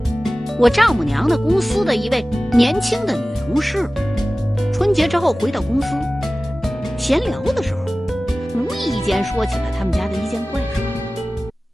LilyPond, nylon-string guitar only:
\new Staff \with { instrumentName = "Nylon-string guitar" } { \time 4/4 \key d \major \tempo 4 = 146 << { <a b fis'>8 <a b fis'>4. <a b fis'>4 r8 <a b fis'>8~ | <a b fis'>4 r8 <a b fis'>4 <a b fis'>4 <b f'>8~ | <b f'>4. <b d' eis'>4. <b d' eis'>4 | <e a cis'>4 <e a cis'>2 <e a cis'>8 r8 |
<dis a c'>8 <dis a c'>4. <dis a c'>2 | <b d' g'>4 <b d' g'>4. r8 <b d' g'>8 r8 | <a des' g'>8 <a des' g'>4. <a des' g'>2 | } \\ { d2 a,2 | d2 a,2 | cis2 gis,2 | fis,2 cis2 |
b,2 fis,2 | e2 b,2 | ees2 bes,2 | } >> }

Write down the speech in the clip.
我丈母娘的公司的一位年轻的女同事，春节之后回到公司，闲聊的时候，无意间说起了他们家的一件怪事儿。